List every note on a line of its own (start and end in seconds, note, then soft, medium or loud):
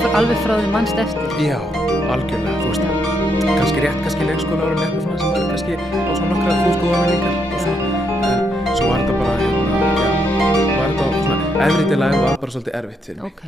0.00 1.44 C2 medium
0.00 0.43 C3 medium
0.00 0.15 D#3 medium
0.00 0.72 F3 medium
0.00 1.01 G#3 medium
0.00 0.16 D#4 medium
0.00 1.41 D#4 medium
0.00 1.41 A#4 medium
0.00 0.20 A#4 medium
0.00 0.20 F5 medium
0.00 0.12 C6 medium
0.15 1.44 D#3 medium
0.15 0.34 G#4 medium
0.15 0.26 D6 medium
0.25 0.46 D#4 medium
0.29 0.48 C4 medium
0.29 0.49 D5 medium
0.44 1.30 C3 medium
0.56 0.77 D#4 medium
0.56 0.77 D5 medium
0.56 0.69 A#5 medium
0.73 1.62 F3 medium
0.73 0.92 C4 medium
0.73 0.92 G#4 medium
0.73 0.84 G#5 medium
0.85 1.06 D4 medium
0.85 1.06 D#4 medium
0.85 1.06 C5 medium
1.02 1.62 G#3 medium
1.02 1.21 D#5 medium
1.15 1.35 C4 soft
1.15 1.36 D#4 soft
1.15 1.35 A#4 medium
1.30 1.62 C3 medium
1.30 1.49 F4 medium
1.30 1.50 D#5 medium
1.30 1.41 D6 medium
1.45 1.62 D#3 medium
1.45 1.64 G#4 medium
1.59 4.90 C2 medium
1.59 1.81 D#4 soft
1.59 4.88 D#4 medium
1.59 4.88 A#4 medium
1.59 1.78 C5 medium
1.74 1.93 A#4 medium
1.74 1.93 F5 medium
1.74 1.85 C6 medium
1.88 3.18 D#3 medium
1.88 2.07 D4 medium
1.88 2.11 D#4 soft
1.88 2.07 G4 medium
1.88 1.99 D6 medium
2.02 2.22 C4 medium
2.02 2.21 D5 medium
2.18 3.03 C3 medium
2.18 2.41 D#4 medium
2.31 2.50 D5 medium
2.31 2.43 A#5 medium
2.46 4.18 F3 medium
2.46 2.65 C4 medium
2.46 2.65 G4 medium
2.46 2.57 G5 medium
2.50 2.71 D#4 medium
2.60 2.79 D4 medium
2.60 2.79 C5 medium
2.74 4.47 G3 medium
2.74 2.94 D#5 medium
2.81 3.02 D#4 medium
2.89 3.08 C4 soft
2.89 3.08 A#4 medium
3.03 3.89 C3 medium
3.03 3.23 F4 medium
3.03 3.23 D#5 medium
3.03 3.15 D6 medium
3.11 3.32 D#4 medium
3.19 3.61 D#3 medium
3.19 3.37 G4 medium
3.32 3.52 C5 medium
3.41 3.62 D#4 medium
3.47 3.66 A#4 medium
3.47 3.66 F5 medium
3.47 3.58 C6 medium
3.62 4.90 D#3 medium
3.62 3.81 D4 medium
3.62 3.80 G4 medium
3.62 3.73 D6 medium
3.71 3.92 D#4 medium
3.76 3.95 C4 medium
3.76 3.95 D5 medium
3.91 4.75 C3 medium
4.02 4.23 D#4 medium
4.02 4.24 D5 medium
4.02 4.16 A#5 medium
4.19 5.34 F3 medium
4.19 4.38 C4 medium
4.19 4.38 G4 medium
4.19 4.30 G5 medium
4.32 4.53 D4 medium
4.32 4.53 D#4 medium
4.32 4.53 C5 medium
4.48 5.08 G3 medium
4.48 4.67 D#5 medium
4.62 4.81 C4 medium
4.62 4.83 D#4 soft
4.62 4.81 A#4 medium
4.76 5.08 C3 medium
4.76 4.96 F4 medium
4.76 4.96 D#5 medium
4.76 4.88 D6 medium
4.91 5.08 D#3 medium
4.91 5.10 G4 medium
5.05 8.37 C2 medium
5.05 8.33 D4 medium
5.05 8.33 F4 medium
5.05 5.27 F4 soft
5.05 5.25 C5 medium
5.20 5.39 C5 medium
5.20 5.39 G5 medium
5.20 5.31 D6 medium
5.35 6.63 F3 medium
5.35 5.54 D4 medium
5.35 5.58 F4 soft
5.35 5.54 G4 medium
5.35 5.46 F6 medium
5.49 5.68 C4 medium
5.49 5.68 D5 medium
5.63 6.06 C3 medium
5.63 5.87 F4 medium
5.78 5.97 D5 medium
5.78 5.89 C6 medium
5.92 7.64 G3 medium
5.92 6.11 C4 medium
5.92 6.11 G4 medium
5.92 6.03 G#5 medium
5.96 6.17 F4 medium
6.06 6.49 C3 medium
6.06 6.26 D4 medium
6.06 6.25 C5 medium
6.21 7.93 G#3 medium
6.21 6.40 F5 medium
6.27 6.48 F4 medium
6.35 6.54 C4 medium
6.35 6.54 G#4 medium
6.50 7.35 C3 medium
6.50 6.69 G4 medium
6.50 6.69 F5 medium
6.50 6.61 F6 medium
6.57 6.78 F4 medium
6.64 7.06 F3 medium
6.64 6.83 G4 medium
6.79 6.98 C5 medium
6.88 7.09 F4 medium
6.93 7.12 C5 medium
6.93 7.12 G5 medium
6.93 7.04 D6 medium
7.07 8.36 F3 medium
7.07 7.27 D4 medium
7.07 7.26 G4 medium
7.07 7.18 F6 medium
7.17 7.38 F4 medium
7.22 7.41 C4 medium
7.22 7.41 D5 medium
7.36 7.79 C3 medium
7.48 7.69 F4 medium
7.48 7.70 D5 medium
7.48 7.62 C6 medium
7.65 9.66 G3 medium
7.65 7.84 C4 medium
7.65 7.84 G4 medium
7.65 7.76 G#5 medium
7.78 8.21 C3 medium
7.78 7.99 D4 medium
7.78 7.99 F4 medium
7.78 7.99 C5 medium
7.94 8.54 G#3 medium
7.94 8.13 F5 medium
8.08 8.28 C4 medium
8.08 8.29 F4 soft
8.08 8.27 G#4 medium
8.22 8.54 C3 medium
8.22 8.42 G4 medium
8.22 8.42 F5 medium
8.22 8.34 F6 medium
8.37 9.37 F3 medium
8.37 8.56 G4 medium
8.52 11.83 C2 medium
8.52 11.80 D#4 medium
8.52 11.80 G4 medium
8.52 8.74 G4 soft
8.52 8.71 C5 medium
8.66 8.85 A#4 medium
8.66 8.85 F5 medium
8.66 8.77 C6 medium
8.81 10.09 D#3 medium
8.81 9.00 D4 medium
8.81 9.00 G4 medium
8.81 9.04 G4 medium
8.81 8.92 D6 medium
8.95 9.14 C4 medium
8.95 9.14 D5 medium
9.09 9.52 C3 medium
9.09 9.28 G4 medium
9.09 9.34 G4 medium
9.24 9.43 D5 medium
9.24 9.35 A#5 medium
9.38 11.11 F3 medium
9.38 9.57 C4 medium
9.38 9.57 G4 medium
9.38 9.49 G5 medium
9.42 9.64 G4 medium
9.53 9.95 C3 medium
9.53 9.72 D4 medium
9.53 9.72 C5 medium
9.67 11.40 G3 medium
9.67 9.86 D#5 medium
9.73 9.94 G4 medium
9.81 10.01 C4 medium
9.81 10.00 A#4 medium
9.96 10.81 C3 medium
9.96 10.15 F4 medium
9.96 10.15 D#5 medium
9.96 10.07 D6 medium
10.03 10.24 G4 medium
10.11 10.52 D#3 medium
10.11 10.30 G4 medium
10.25 10.44 C5 medium
10.34 10.54 G4 medium
10.40 10.58 A#4 medium
10.40 10.58 F5 medium
10.40 10.50 C6 medium
10.54 11.83 D#3 medium
10.54 10.73 D4 medium
10.54 10.73 G4 medium
10.54 10.65 D6 medium
10.64 10.85 G4 medium
10.68 10.87 C4 medium
10.68 10.87 D5 medium
10.83 11.25 C3 medium
10.83 11.02 G4 medium
10.94 11.15 G4 medium
10.94 11.16 D5 medium
10.94 11.08 A#5 medium
11.12 12.36 F3 medium
11.12 11.30 C4 medium
11.12 11.30 G4 medium
11.12 11.23 G5 medium
11.24 11.68 C3 medium
11.24 11.45 D4 medium
11.24 11.45 G4 medium
11.24 11.45 C5 medium
11.40 12.01 G3 medium
11.40 11.59 D#5 medium
11.54 11.74 C4 medium
11.54 11.75 G4 soft
11.54 11.74 A#4 medium
11.69 12.01 C3 medium
11.69 11.88 F4 medium
11.69 11.88 D#5 medium
11.69 11.80 D6 medium
11.84 12.01 D#3 medium
11.84 12.03 G4 medium
11.98 12.36 C2 medium
11.98 12.36 D#4 medium
11.98 12.36 G#4 medium
11.98 12.20 G#4 soft
11.98 12.17 C5 medium
12.12 12.31 A#4 medium
12.12 12.32 F5 medium
12.12 12.23 C6 medium
12.27 12.36 D#3 medium
12.27 12.36 D4 medium
12.27 12.36 G#4 medium
12.27 12.36 D6 medium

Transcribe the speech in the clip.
alveg frá því mannst eftir. já, algjörlega, þú veist. Já, kannski rétt, kannski leikskóla árun eitthvað svona sem var kannski á svona nokkrar þú góða minningar og Já. svona, en svo var þetta bara hérna, já, var þetta svona, everyday life var bara svolítið erfitt fyrir mig, Ok.